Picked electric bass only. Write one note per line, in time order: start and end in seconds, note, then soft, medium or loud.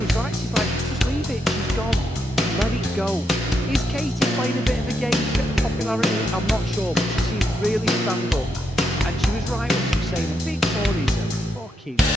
0.10 0.30 A#1 medium
0.32 0.53 A#1 medium
0.56 0.98 E1 medium
1.02 1.22 F1 medium
1.24 1.45 F1 medium
1.47 1.67 F1 medium
1.70 1.90 F1 medium
1.93 2.14 F1 medium
2.16 2.37 C2 medium
2.39 2.59 A1 medium
2.62 2.82 A#1 medium
2.85 3.26 F2 medium
3.30 3.50 A#1 medium
3.52 3.73 A#1 medium
3.76 3.96 A#1 medium
3.98 4.19 A#1 medium
4.21 4.63 A#2 medium
4.67 4.87 D2 medium
4.89 5.10 D2 medium
5.13 5.33 D2 medium
5.35 5.56 D2 medium
5.58 5.79 D2 medium
5.79 6.01 A2 medium
6.03 6.24 A2 medium
6.26 6.47 A1 medium
6.50 6.92 A#1 medium
6.95 7.16 A#1 medium
7.18 7.39 A#1 medium
7.41 7.62 A#1 medium
7.64 7.85 A#1 medium
7.87 8.29 A#2 medium
8.32 8.53 F1 loud
8.55 8.76 F1 medium
8.79 9.00 F1 medium
9.01 9.22 F1 medium
9.24 9.45 F1 medium
9.48 9.68 C2 medium
9.70 9.91 C2 medium
9.93 10.14 A1 medium
10.18 10.59 E2 medium
10.63 10.83 A1 medium
10.86 11.06 A1 medium
11.08 11.29 A1 medium
11.32 11.52 A1 medium
11.99 12.15 D2 loud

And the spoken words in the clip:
was right. She's like, just leave it. She's gone. Let it go. Is Katie playing a bit of a game to get the popularity? I'm not sure, but she seems really stand up. And she was right what she was saying. And Victoria's a fucking